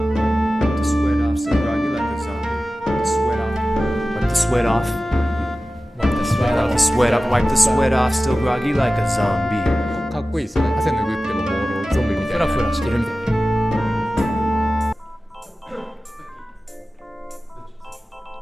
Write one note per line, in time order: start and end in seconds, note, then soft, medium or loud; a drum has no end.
0.00 0.42 D2 medium
0.00 0.14 A3 medium
0.00 0.12 A4 medium
0.10 0.17 B4 medium
0.15 0.63 A3 medium
0.15 0.63 A4 medium
0.15 frame drum medium
0.61 1.33 D2 medium
0.61 1.26 D4 medium
0.61 1.26 D5 medium
0.61 frame drum medium
1.46 1.52 E5 medium
1.51 2.59 D2 medium
1.51 1.99 D4 medium
1.51 1.99 D5 medium
1.51 frame drum medium
1.97 2.42 A#3 medium
1.97 2.21 A#4 medium
2.21 2.44 A4 medium
2.43 2.87 A#3 medium
2.43 2.79 A#4 medium
2.80 2.87 A#4 medium
2.86 3.94 D2 medium
2.86 3.29 A3 medium
2.86 3.34 A4 medium
2.86 frame drum medium
3.32 3.53 G3 medium
3.32 3.56 G4 medium
3.56 4.25 A3 medium
3.56 3.79 A4 medium
3.76 4.25 G4 medium
3.76 frame drum medium
4.21 4.93 A1 medium
4.21 5.54 F3 medium
4.21 5.54 F4 medium
4.67 frame drum medium
5.11 5.83 D2 medium
5.11 frame drum medium
5.99 7.09 D2 medium
5.99 6.50 D4 medium
5.99 6.05 E5 medium
5.99 frame drum medium
6.04 6.51 D5 medium
6.47 6.69 A#3 medium
6.52 6.74 A#4 medium
6.71 6.92 A3 medium
6.71 6.96 A4 medium
6.92 7.00 A#3 medium
6.98 7.08 C#4 medium
6.98 7.43 A#4 medium
7.08 7.39 A#3 medium
7.32 7.39 G3 medium
7.39 8.46 D2 medium
7.39 8.06 A3 medium
7.39 frame drum medium
7.44 7.84 A4 medium
7.90 8.11 G4 medium
8.07 8.30 A3 medium
8.12 8.33 A4 medium
8.30 8.77 G3 medium
8.30 frame drum medium
8.35 8.79 G4 medium
8.75 9.46 A1 medium
8.75 10.07 F3 medium
8.75 10.08 F4 medium
9.20 frame drum medium
9.66 10.37 D2 loud
9.66 frame drum medium
10.56 11.62 D2 medium
10.56 11.26 A3 medium
10.56 11.03 A4 medium
10.56 frame drum medium
11.03 11.25 C#5 medium
11.24 11.38 D4 medium
11.24 11.48 D5 medium
11.39 11.46 D4 medium
11.46 11.83 C#4 medium
11.46 11.87 C#5 loud
11.84 11.90 E4 medium
11.84 11.92 E5 medium
11.90 12.98 D2 medium
11.90 12.59 D4 medium
11.90 12.79 D5 medium
11.90 frame drum medium
12.59 12.83 C#4 medium
12.77 12.83 C#5 medium
12.81 13.26 A#3 medium
12.81 frame drum medium
12.86 13.30 A#4 medium
13.27 13.99 A1 loud
13.27 13.72 A3 medium
13.31 13.76 A4 medium
13.71 14.18 A#3 medium
13.71 frame drum medium
13.76 14.21 A#4 medium
14.17 14.89 D2 medium
14.17 14.93 A3 medium
14.17 14.93 A4 medium
14.17 frame drum medium